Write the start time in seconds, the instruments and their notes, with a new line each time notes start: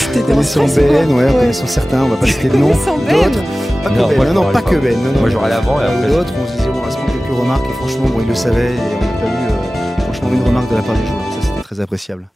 Already playing: french horn section C3 A3 D4 E4, grand piano D3 E3 A3 A4 C5 E5 G5, string section E4 D5 G5
0.00 grand piano D5
0.07 tuba C3, muted clean electric guitar stroke, open hi-hat, high conga
0.17 grand piano C5
0.21 muted clean electric guitar stroke, closed hi-hat
0.31 tuba C2, muted clean electric guitar stroke, kick, snare, muted conga
0.44 clean electric guitar A4 D5 E5, closed hi-hat, high conga
0.55 tuba F2, french horn section C3 C4 F5, grand piano E3 G3 A3 D5, string section C4 A4 F5, clean electric guitar F4 A4 E5, open hi-hat, low conga
0.68 muted clean electric guitar stroke, closed hi-hat, high conga
0.79 clean electric guitar F4 A4 E5, grand piano C5, kick, closed hi-hat, low conga
0.93 grand piano A4, muted clean electric guitar stroke, closed hi-hat
1.03 tuba F2, muted clean electric guitar stroke, open hi-hat, muted conga, high conga
1.12 grand piano G4
1.17 tuba F2, clean electric guitar F4 A4 E5, closed hi-hat
1.27 tuba F1, clean electric guitar F4 A4 E5, kick, snare
1.41 muted clean electric guitar stroke, closed hi-hat, high conga, low conga
1.52 tuba F2, muted clean electric guitar stroke, open hi-hat, muted conga
1.65 clean electric guitar F4 A4 E5, closed hi-hat
1.76 tuba F1, muted clean electric guitar stroke, kick, closed hi-hat, muted conga
1.89 clean electric guitar F4 A4 E5, closed hi-hat
2.00 tuba F2, clean electric guitar F4 A4 E5, grand piano A4, open hi-hat, high conga
2.14 muted clean electric guitar stroke, closed hi-hat
2.25 tuba F1, muted clean electric guitar stroke, kick, snare, muted conga
2.38 clean electric guitar F4 A4 E5, closed hi-hat, high conga
2.48 tuba G2, grand piano D3 G3 B3, french horn section D3 G3 B3 E4, string section B3 G4 E5, clean electric guitar G4 B4 D5, open hi-hat, muted conga, low conga
2.62 muted clean electric guitar stroke, closed hi-hat, high conga
2.72 clean electric guitar G4 B4 D5, grand piano B4, kick, closed hi-hat, muted conga, low conga
2.87 muted clean electric guitar stroke, closed hi-hat
2.95 tuba G2, muted clean electric guitar stroke, open hi-hat, muted conga, high conga
3.10 tuba G2, clean electric guitar G4 B4 D5, closed hi-hat
3.21 tuba G1, clean electric guitar G4 B4 D5, kick, snare
3.34 muted clean electric guitar stroke, closed hi-hat, high conga, low conga
3.45 tuba G2, muted clean electric guitar stroke, open hi-hat, muted conga
3.60 clean electric guitar G4 B4 D5, closed hi-hat
3.68 tuba G1, muted clean electric guitar stroke, kick, closed hi-hat
3.83 clean electric guitar G4 B4 D5, closed hi-hat
3.94 tuba G2, muted clean electric guitar stroke, open hi-hat, muted conga, high conga
4.07 muted clean electric guitar stroke, closed hi-hat
4.18 tuba G1, grand piano D5, muted clean electric guitar stroke, kick, snare, muted conga
4.31 clean electric guitar G4 B4 D5, closed hi-hat, high conga
4.42 tuba G2, clean electric guitar G4 B4 D5, grand piano B4, open hi-hat, muted conga, low conga
4.55 muted clean electric guitar stroke, closed hi-hat, high conga
4.66 tuba G1, french horn section D3 F4, grand piano F3 A3 B3, string section D4 B4 G5, clean electric guitar F4 B4 D5, kick, closed hi-hat, muted conga, low conga
4.80 muted clean electric guitar stroke, closed hi-hat
4.90 tuba G2, grand piano B4, muted clean electric guitar stroke, open hi-hat, muted conga, high conga
5.03 tuba G2, clean electric guitar F4 B4 D5, closed hi-hat
5.14 tuba G1, clean electric guitar F4 B4 D5, grand piano D5, kick, snare
5.28 muted clean electric guitar stroke, closed hi-hat, high conga, low conga
5.38 tuba G2, grand piano F3 A3 B3 E5, muted clean electric guitar stroke, open hi-hat, muted conga
5.52 clean electric guitar F4 B4 D5, closed hi-hat
5.62 tuba G1, muted clean electric guitar stroke, kick, closed hi-hat, muted conga
5.76 muted clean electric guitar stroke, closed hi-hat
5.86 tuba G2, clean electric guitar F4 B4 D5, grand piano F5, open hi-hat, muted conga, high conga
6.00 muted clean electric guitar stroke, closed hi-hat
6.11 tuba G1, muted clean electric guitar stroke, kick, snare
6.24 clean electric guitar F4 B4 D5, closed hi-hat, high conga
6.34 clean electric guitar F4 B4 D5, grand piano D5, open hi-hat, muted conga, low conga
6.47 muted clean electric guitar stroke, closed hi-hat, high conga
6.58 tuba C2, french horn section A3 C4 D4, clean electric guitar E4 A4 D5, string section G4 E5 B5, grand piano E5, kick, closed hi-hat, muted conga, low conga
6.72 muted clean electric guitar stroke, closed hi-hat
6.82 tuba C3, grand piano E3 A3 D4 E5, muted clean electric guitar stroke, open hi-hat, muted conga, high conga
6.96 tuba C3, clean electric guitar E4 A4 D5, closed hi-hat
7.06 tuba C2, clean electric guitar E4 A4 D5, kick, snare
7.20 muted clean electric guitar stroke, closed hi-hat, high conga, low conga
7.31 tuba C3, muted clean electric guitar stroke, open hi-hat
7.45 clean electric guitar E4 A4 D5, closed hi-hat
7.55 tuba C2, muted clean electric guitar stroke, kick, closed hi-hat
7.69 clean electric guitar E4 A4 D5, closed hi-hat
7.79 tuba C3, muted clean electric guitar stroke, open hi-hat, muted conga, high conga
7.93 muted clean electric guitar stroke, closed hi-hat
8.04 tuba C2, muted clean electric guitar stroke, kick, snare, muted conga
8.17 clean electric guitar E4 A4 D5, closed hi-hat, high conga
8.27 tuba F2, french horn section C3 F3, grand piano G3 A3 E4, string section F4 E5 A5, clean electric guitar A4 C5 E5, open hi-hat, low conga
8.41 muted clean electric guitar stroke, closed hi-hat, high conga
8.52 clean electric guitar A4 C5 E5, kick, closed hi-hat, muted conga, low conga
8.66 muted clean electric guitar stroke, closed hi-hat
8.76 tuba F2, grand piano D5, muted clean electric guitar stroke, open hi-hat, muted conga, high conga
8.89 tuba F2, clean electric guitar A4 C5 E5, closed hi-hat
9.01 tuba F1, clean electric guitar A4 C5 E5, grand piano E5, kick, snare, muted conga
9.14 muted clean electric guitar stroke, closed hi-hat, high conga, low conga
9.25 tuba F2, grand piano F5, muted clean electric guitar stroke, open hi-hat
9.38 clean electric guitar A4 C5 E5, closed hi-hat
9.49 tuba F1, muted clean electric guitar stroke, kick, closed hi-hat, muted conga
9.62 clean electric guitar A4 C5 E5, closed hi-hat
9.73 tuba F2, grand piano F5, muted clean electric guitar stroke, open hi-hat, muted conga, high conga
9.86 muted clean electric guitar stroke, closed hi-hat
9.97 tuba F1, grand piano D5, muted clean electric guitar stroke, kick, snare, muted conga
10.11 muted clean electric guitar stroke, closed hi-hat, high conga
10.21 tuba G2, french horn section B2 D3 G3, grand piano G3 B3 D4, string section E4 D5 A5, open hi-hat, low conga
10.35 muted clean electric guitar stroke, closed hi-hat, high conga
10.45 clean electric guitar G4 D5 E5, kick, closed hi-hat, muted conga, low conga
10.60 muted clean electric guitar stroke, closed hi-hat
10.69 tuba G2, muted clean electric guitar stroke, open hi-hat, muted conga, high conga
10.83 tuba G2, clean electric guitar G4 D5 E5, closed hi-hat
10.94 tuba G1, grand piano G3 B3 D4, clean electric guitar G4 D5 E5, kick, snare
11.08 muted clean electric guitar stroke, closed hi-hat, high conga, low conga
11.19 tuba G2, muted clean electric guitar stroke, open hi-hat, muted conga
11.32 clean electric guitar G4 D5 E5, closed hi-hat
11.42 tuba G1, kick, closed hi-hat
11.56 clean electric guitar G4 D5 E5, closed hi-hat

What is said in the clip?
connaissant Ben, ouais, ouais. connaissant certains, on va pas citer de nom. Ben. D'autres, pas que Ben, non, non, pas que Ben. Non, non, moi j'aurais l'avant. Ou d'autres, on se disait, on va se prendre quelques remarques et franchement, bon, ils le savaient et on n'a pas eu, euh, franchement, une remarque de la part des joueurs. Et ça, c'était très appréciable.